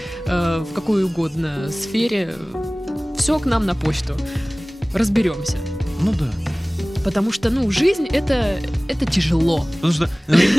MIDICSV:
0, 0, Header, 1, 4, 480
1, 0, Start_track
1, 0, Key_signature, 2, "minor"
1, 0, Tempo, 652174
1, 432, Time_signature, 4, 2, 24, 8
1, 7485, End_track
2, 0, Start_track
2, 0, Title_t, "Upright piano"
2, 0, Program_c, 0, 0
2, 0, Control_c, 0, 64, 127
2, 0, Note_on_c, 0, 50, 90
2, 0, Note_on_c, 0, 61, 79
2, 0, Note_on_c, 0, 71, 100
2, 195, Note_on_c, 0, 62, 87
2, 419, Note_off_c, 0, 50, 0
2, 430, Note_on_c, 0, 50, 84
2, 434, Note_off_c, 0, 61, 0
2, 434, Note_off_c, 0, 62, 0
2, 434, Note_off_c, 0, 71, 0
2, 441, Control_c, 0, 64, 0
2, 548, Control_c, 0, 64, 127
2, 1152, Note_on_c, 0, 55, 86
2, 1870, Note_on_c, 0, 66, 95
2, 2114, Note_on_c, 0, 62, 78
2, 2335, Note_off_c, 0, 50, 0
2, 2346, Note_on_c, 0, 50, 93
2, 2351, Note_off_c, 0, 66, 0
2, 2352, Note_off_c, 0, 55, 0
2, 2353, Note_off_c, 0, 62, 0
2, 2363, Control_c, 0, 64, 0
2, 2483, Control_c, 0, 64, 127
2, 3075, Note_on_c, 0, 61, 81
2, 3796, Note_on_c, 0, 71, 102
2, 4035, Note_on_c, 0, 62, 89
2, 4258, Note_off_c, 0, 50, 0
2, 4269, Note_on_c, 0, 50, 86
2, 4273, Note_off_c, 0, 62, 0
2, 4274, Note_off_c, 0, 61, 0
2, 4274, Note_off_c, 0, 71, 0
2, 4281, Control_c, 0, 64, 0
2, 4425, Control_c, 0, 64, 127
2, 4992, Note_on_c, 0, 55, 88
2, 5710, Note_on_c, 0, 66, 104
2, 5954, Note_on_c, 0, 62, 79
2, 6176, Note_off_c, 0, 50, 0
2, 6187, Note_on_c, 0, 50, 96
2, 6191, Note_off_c, 0, 66, 0
2, 6192, Note_off_c, 0, 55, 0
2, 6193, Note_off_c, 0, 62, 0
2, 6203, Control_c, 0, 64, 0
2, 6353, Control_c, 0, 64, 127
2, 6915, Note_on_c, 0, 61, 84
2, 7485, Note_off_c, 0, 50, 0
2, 7485, Note_off_c, 0, 61, 0
2, 7485, End_track
3, 0, Start_track
3, 0, Title_t, "Fingered electric bass"
3, 0, Program_c, 1, 33
3, 198, Note_on_c, 1, 41, 104
3, 386, Note_off_c, 1, 41, 0
3, 2354, Note_on_c, 1, 35, 102
3, 2649, Note_off_c, 1, 35, 0
3, 2730, Note_on_c, 1, 35, 93
3, 3109, Note_off_c, 1, 35, 0
3, 3207, Note_on_c, 1, 33, 91
3, 3291, Note_off_c, 1, 33, 0
3, 3551, Note_on_c, 1, 35, 101
3, 3742, Note_off_c, 1, 35, 0
3, 4039, Note_on_c, 1, 41, 105
3, 4226, Note_off_c, 1, 41, 0
3, 4274, Note_on_c, 1, 40, 115
3, 4569, Note_off_c, 1, 40, 0
3, 4650, Note_on_c, 1, 40, 94
3, 5028, Note_off_c, 1, 40, 0
3, 5127, Note_on_c, 1, 38, 98
3, 5211, Note_off_c, 1, 38, 0
3, 5471, Note_on_c, 1, 40, 91
3, 5662, Note_off_c, 1, 40, 0
3, 5958, Note_on_c, 1, 36, 92
3, 6146, Note_off_c, 1, 36, 0
3, 6194, Note_on_c, 1, 35, 103
3, 6489, Note_off_c, 1, 35, 0
3, 6570, Note_on_c, 1, 35, 92
3, 6949, Note_off_c, 1, 35, 0
3, 7047, Note_on_c, 1, 33, 90
3, 7131, Note_off_c, 1, 33, 0
3, 7392, Note_on_c, 1, 35, 101
3, 7485, Note_off_c, 1, 35, 0
3, 7485, End_track
4, 0, Start_track
4, 0, Title_t, "Drums"
4, 87, Note_on_c, 9, 42, 59
4, 161, Note_off_c, 9, 42, 0
4, 195, Note_on_c, 9, 36, 91
4, 198, Note_on_c, 9, 42, 71
4, 269, Note_off_c, 9, 36, 0
4, 272, Note_off_c, 9, 42, 0
4, 327, Note_on_c, 9, 42, 62
4, 400, Note_off_c, 9, 42, 0
4, 2350, Note_on_c, 9, 36, 119
4, 2357, Note_on_c, 9, 42, 87
4, 2424, Note_off_c, 9, 36, 0
4, 2431, Note_off_c, 9, 42, 0
4, 2491, Note_on_c, 9, 42, 62
4, 2564, Note_off_c, 9, 42, 0
4, 2591, Note_on_c, 9, 36, 95
4, 2596, Note_on_c, 9, 42, 78
4, 2664, Note_off_c, 9, 36, 0
4, 2669, Note_off_c, 9, 42, 0
4, 2729, Note_on_c, 9, 42, 47
4, 2803, Note_off_c, 9, 42, 0
4, 2834, Note_on_c, 9, 42, 86
4, 2838, Note_on_c, 9, 38, 113
4, 2907, Note_off_c, 9, 42, 0
4, 2911, Note_off_c, 9, 38, 0
4, 2969, Note_on_c, 9, 42, 58
4, 3043, Note_off_c, 9, 42, 0
4, 3079, Note_on_c, 9, 42, 80
4, 3153, Note_off_c, 9, 42, 0
4, 3204, Note_on_c, 9, 36, 99
4, 3210, Note_on_c, 9, 42, 61
4, 3277, Note_off_c, 9, 36, 0
4, 3284, Note_off_c, 9, 42, 0
4, 3315, Note_on_c, 9, 42, 81
4, 3389, Note_off_c, 9, 42, 0
4, 3448, Note_on_c, 9, 42, 60
4, 3521, Note_off_c, 9, 42, 0
4, 3548, Note_on_c, 9, 36, 93
4, 3558, Note_on_c, 9, 42, 89
4, 3622, Note_off_c, 9, 36, 0
4, 3631, Note_off_c, 9, 42, 0
4, 3691, Note_on_c, 9, 42, 53
4, 3765, Note_off_c, 9, 42, 0
4, 3796, Note_on_c, 9, 42, 88
4, 3800, Note_on_c, 9, 38, 118
4, 3870, Note_off_c, 9, 42, 0
4, 3873, Note_off_c, 9, 38, 0
4, 3928, Note_on_c, 9, 42, 60
4, 4001, Note_off_c, 9, 42, 0
4, 4035, Note_on_c, 9, 36, 94
4, 4039, Note_on_c, 9, 42, 73
4, 4109, Note_off_c, 9, 36, 0
4, 4112, Note_off_c, 9, 42, 0
4, 4167, Note_on_c, 9, 42, 63
4, 4240, Note_off_c, 9, 42, 0
4, 4270, Note_on_c, 9, 36, 118
4, 4278, Note_on_c, 9, 42, 87
4, 4344, Note_off_c, 9, 36, 0
4, 4352, Note_off_c, 9, 42, 0
4, 4411, Note_on_c, 9, 42, 61
4, 4485, Note_off_c, 9, 42, 0
4, 4511, Note_on_c, 9, 36, 98
4, 4516, Note_on_c, 9, 42, 79
4, 4585, Note_off_c, 9, 36, 0
4, 4589, Note_off_c, 9, 42, 0
4, 4650, Note_on_c, 9, 42, 49
4, 4723, Note_off_c, 9, 42, 0
4, 4754, Note_on_c, 9, 42, 90
4, 4757, Note_on_c, 9, 38, 113
4, 4827, Note_off_c, 9, 42, 0
4, 4831, Note_off_c, 9, 38, 0
4, 4889, Note_on_c, 9, 42, 56
4, 4962, Note_off_c, 9, 42, 0
4, 5000, Note_on_c, 9, 42, 78
4, 5074, Note_off_c, 9, 42, 0
4, 5124, Note_on_c, 9, 36, 93
4, 5130, Note_on_c, 9, 42, 62
4, 5197, Note_off_c, 9, 36, 0
4, 5203, Note_off_c, 9, 42, 0
4, 5235, Note_on_c, 9, 42, 82
4, 5309, Note_off_c, 9, 42, 0
4, 5368, Note_on_c, 9, 42, 59
4, 5442, Note_off_c, 9, 42, 0
4, 5468, Note_on_c, 9, 36, 94
4, 5478, Note_on_c, 9, 42, 86
4, 5542, Note_off_c, 9, 36, 0
4, 5551, Note_off_c, 9, 42, 0
4, 5612, Note_on_c, 9, 42, 54
4, 5685, Note_off_c, 9, 42, 0
4, 5716, Note_on_c, 9, 42, 87
4, 5720, Note_on_c, 9, 38, 121
4, 5790, Note_off_c, 9, 42, 0
4, 5793, Note_off_c, 9, 38, 0
4, 5848, Note_on_c, 9, 42, 59
4, 5921, Note_off_c, 9, 42, 0
4, 5959, Note_on_c, 9, 42, 74
4, 6033, Note_off_c, 9, 42, 0
4, 6087, Note_on_c, 9, 42, 64
4, 6088, Note_on_c, 9, 36, 92
4, 6160, Note_off_c, 9, 42, 0
4, 6162, Note_off_c, 9, 36, 0
4, 6191, Note_on_c, 9, 36, 121
4, 6198, Note_on_c, 9, 42, 85
4, 6264, Note_off_c, 9, 36, 0
4, 6272, Note_off_c, 9, 42, 0
4, 6332, Note_on_c, 9, 42, 60
4, 6405, Note_off_c, 9, 42, 0
4, 6431, Note_on_c, 9, 36, 95
4, 6437, Note_on_c, 9, 42, 83
4, 6505, Note_off_c, 9, 36, 0
4, 6510, Note_off_c, 9, 42, 0
4, 6570, Note_on_c, 9, 42, 49
4, 6644, Note_off_c, 9, 42, 0
4, 6675, Note_on_c, 9, 42, 89
4, 6679, Note_on_c, 9, 38, 118
4, 6748, Note_off_c, 9, 42, 0
4, 6752, Note_off_c, 9, 38, 0
4, 6809, Note_on_c, 9, 42, 58
4, 6883, Note_off_c, 9, 42, 0
4, 6921, Note_on_c, 9, 42, 82
4, 6994, Note_off_c, 9, 42, 0
4, 7045, Note_on_c, 9, 36, 96
4, 7051, Note_on_c, 9, 42, 62
4, 7118, Note_off_c, 9, 36, 0
4, 7124, Note_off_c, 9, 42, 0
4, 7156, Note_on_c, 9, 42, 81
4, 7230, Note_off_c, 9, 42, 0
4, 7289, Note_on_c, 9, 42, 59
4, 7363, Note_off_c, 9, 42, 0
4, 7389, Note_on_c, 9, 36, 89
4, 7399, Note_on_c, 9, 42, 84
4, 7462, Note_off_c, 9, 36, 0
4, 7472, Note_off_c, 9, 42, 0
4, 7485, End_track
0, 0, End_of_file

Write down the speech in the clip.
э, в какой угодно сфере. Все к нам на почту. Разберемся. Ну да. Потому что, ну, жизнь это, это тяжело. Потому что ну,